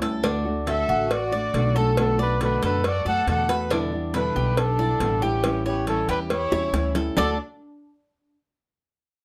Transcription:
Already playing: D2
0.01 G3 C#4 E4 A4, cowbell
0.23 D3 A3 D4 F#4, cowbell
0.45 A3 D4 F#4
0.66 D3 A3 D4 F#4 A4 E5, cowbell
0.89 A1 F#4
1.10 F#4 D5, muted nylon-string guitar stroke, cowbell
1.32 A3 D4 F#4 D5
1.53 B1 D3 A3 D4 F#4, cowbell
1.75 A3 C#4 D4 F#4 A4
1.97 B2 D3 A3 B3 D4 F#4 A4, cowbell
2.18 A3 B3 D4 F#4 B4 D5
2.40 B2 D3 A3 B3 D4 F#4 B4, cowbell
2.62 F#2 D4 A4 B4, cowbell
2.84 F#4 D5, muted nylon-string guitar stroke, cowbell
3.05 F#2 A3 B3 F#4 A4 D5 F#5
3.26 E2 B2 D3 A3 B3 F#4 A4 F#5, cowbell
3.49 A3 B3 F#4 B4, cowbell
3.70 B2 D3 G3 B3 D4 E4, cowbell
3.92 G3 B3 E4
4.13 B2 D3 G3 B3 D4 E4 B4, cowbell
4.36 B1 G4
4.57 D4 A4, muted nylon-string guitar stroke, cowbell
4.79 G3 B3 E4 D5
5.00 A1 B2 D3 G3 B3 E4, cowbell
5.22 G3 B3 C#4 E4 G4
5.44 E3 G3 C#4 E4, cowbell
5.65 G3 B3 C#4 E4 G4 C#5
5.87 E3 G3 C#4 E4 A4, cowbell
6.08 E2 D4 G4 B4, cowbell
6.30 E4 C#5, muted nylon-string guitar stroke, cowbell
6.52 E2 G3 C#4 E4 C#5, high bongo
6.73 D2 E3 G3 C#4 E4, cowbell, low bongo
6.95 G3 C#4 E4 A4, cowbell, low bongo
7.17 D2 D3 A3 D4 F#4 A4 D5, low bongo

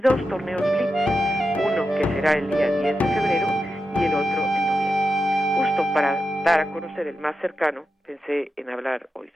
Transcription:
0.09 G2 D3, frame drum
0.27 frame drum
0.42 frame drum
0.58 D5, frame drum
0.93 F5
1.06 G5, frame drum
1.23 frame drum
1.39 F5, frame drum
1.55 E5, frame drum
1.87 D5
2.03 frame drum
2.20 frame drum
2.36 frame drum
2.51 D5, frame drum
2.83 F5
3.00 G5, frame drum
3.49 frame drum
3.64 frame drum
3.94 G2 D3 G5, frame drum

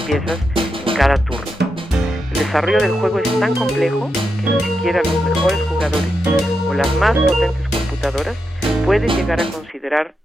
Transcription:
0.12 floor tom
0.26 snare
0.42 kick
0.55 snare, hi-hat pedal
0.72 snare
0.86 snare
1.01 kick
1.16 kick
1.31 snare
1.45 snare, hi-hat pedal
1.60 high tom
1.76 snare
1.91 F2 F3 C4 D4 A4, kick, crash
2.05 D2
2.21 C2
2.35 G2, kick, snare, hi-hat pedal, ride
2.67 C5
2.80 A2 A4, kick, ride
3.11 A2
3.25 B2, kick, snare, hi-hat pedal, ride
3.55 C5, ride
3.69 C#3 G#4, kick, ride
4.14 G#2, kick, snare, hi-hat pedal, ride
4.45 E3 A#3 C#4 C#5
4.59 F#2 A#4, kick, ride
4.90 F#2
5.04 E2, kick, snare, hi-hat pedal, ride
5.35 C#5, snare, ride
5.49 D#2 A#4, kick, ride
5.79 snare
5.93 F2, kick, snare, hi-hat pedal, ride
6.24 D#3 A#3 C#4 C#5, ride
6.39 F#2 A#4, kick, ride
6.84 C#2, kick, snare, hi-hat pedal, ride
7.13 F#3 A#3 D#4 C#5
7.28 C2 A#4, kick, ride
7.72 A#1, kick, snare, hi-hat pedal, ride
8.03 ride
8.18 F1, kick, ride
8.62 A1 F3 C4 D#4 A4, kick, snare, hi-hat pedal, ride
9.08 A#1 G#3 C#4 F4, snare
9.38 snare
9.51 hi-hat pedal

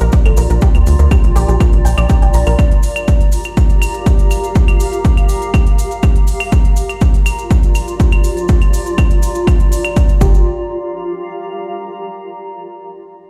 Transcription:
Already playing: F4 G4 D5 A#5
0.01 A#1 A#4, closed hi-hat, cabasa
0.12 D5, kick, closed hi-hat, cabasa
0.26 A#1 A4, closed hi-hat, cabasa, claves
0.37 A#1 A#4, open hi-hat, cabasa
0.50 A#1 A#4, closed hi-hat, cabasa
0.61 G4, kick, closed hi-hat, cabasa
0.75 D2, closed hi-hat, cabasa, claves
0.87 D2, open hi-hat, cabasa
0.99 D2 A#4, closed hi-hat, cabasa
1.11 G4, kick, closed hi-hat, cabasa, claves
1.24 A#1, closed hi-hat, cabasa
1.36 A#1 G4, open hi-hat, cabasa
1.48 A#1 G4, closed hi-hat, cabasa
1.60 A#4, kick, closed hi-hat, cabasa, claves
1.73 A#1, closed hi-hat, cabasa
1.85 A#1 G5, open hi-hat, cabasa
1.98 A#1 D5, closed hi-hat, cabasa, claves
2.09 G4, kick, closed hi-hat, cabasa
2.22 A#1 G5, closed hi-hat, cabasa
2.34 A#1 A#5, open hi-hat, cabasa
2.46 A#1 A#4, open hi-hat, cabasa, claves
2.59 G4, kick, closed hi-hat, cabasa, claves
2.71 closed hi-hat, cabasa
2.83 open hi-hat, cabasa
2.96 closed hi-hat, cabasa, claves
3.08 kick, closed hi-hat, cabasa
3.21 closed hi-hat, cabasa
3.32 open hi-hat, cabasa
3.44 F5, closed hi-hat, cabasa, claves
3.57 kick, closed hi-hat, cabasa
3.69 closed hi-hat, cabasa
3.82 open hi-hat, cabasa, claves
3.94 closed hi-hat, cabasa
4.06 kick, closed hi-hat, cabasa
4.19 closed hi-hat, cabasa
4.31 open hi-hat, cabasa, claves
4.44 closed hi-hat, cabasa
4.55 kick, closed hi-hat, cabasa
4.68 closed hi-hat, cabasa, claves
4.80 open hi-hat, cabasa
4.93 closed hi-hat, cabasa
5.05 kick, closed hi-hat, cabasa
5.17 closed hi-hat, cabasa, claves
5.29 open hi-hat, cabasa
5.42 closed hi-hat, cabasa
5.54 kick, closed hi-hat, cabasa, claves
5.67 closed hi-hat, cabasa
5.78 open hi-hat, cabasa
5.91 closed hi-hat, cabasa
6.03 kick, closed hi-hat, cabasa, claves
6.15 closed hi-hat, cabasa
6.27 open hi-hat, cabasa
6.40 open hi-hat, cabasa, claves
6.52 F4, kick, closed hi-hat, cabasa
6.65 closed hi-hat, cabasa
6.76 open hi-hat, cabasa
6.89 D5, closed hi-hat, cabasa, claves
7.01 kick, closed hi-hat, cabasa
7.14 closed hi-hat, cabasa
7.26 open hi-hat, cabasa, claves
7.39 closed hi-hat, cabasa
7.51 kick, closed hi-hat, cabasa
7.63 closed hi-hat, cabasa
7.75 open hi-hat, cabasa, claves
7.88 closed hi-hat, cabasa
8.00 kick, closed hi-hat, cabasa
8.12 closed hi-hat, cabasa, claves
8.24 open hi-hat, cabasa
8.37 closed hi-hat, cabasa
8.48 kick, closed hi-hat, cabasa
8.62 closed hi-hat, cabasa, claves
8.73 open hi-hat, cabasa
8.86 closed hi-hat, cabasa
8.98 kick, closed hi-hat, cabasa, claves
9.10 closed hi-hat, cabasa
9.23 open hi-hat, cabasa
9.35 closed hi-hat, cabasa
9.47 kick, closed hi-hat, cabasa, claves
9.60 closed hi-hat, cabasa
9.72 open hi-hat, cabasa
9.85 closed hi-hat, cabasa, claves
9.96 kick, closed hi-hat, cabasa
10.09 closed hi-hat, cabasa
10.21 G1 G4, kick, cabasa
10.29 F5
10.34 cabasa
10.61 A#5

